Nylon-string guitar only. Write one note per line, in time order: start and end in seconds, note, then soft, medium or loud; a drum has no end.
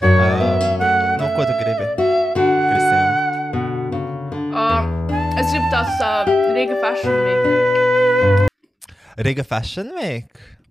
0.02 1.18 F#2 medium
0.02 1.97 F#4 medium
0.41 0.61 B3 medium
0.61 2.36 C#4 soft
0.81 2.32 A3 medium
1.19 muted nylon-string guitar stroke medium
1.98 2.32 F#4 medium
2.35 4.31 D3 medium
2.35 2.74 F#4 medium
2.75 4.66 F#4 medium
3.53 3.92 B2 medium
3.92 4.31 C#3 medium
4.32 4.70 D3 medium
4.69 5.86 E2 medium
5.09 6.99 D4 medium
5.87 muted nylon-string guitar stroke medium
6.27 7.00 G4 medium
7.03 8.48 B2 medium
7.44 8.48 D4 medium
8.21 8.48 G2 medium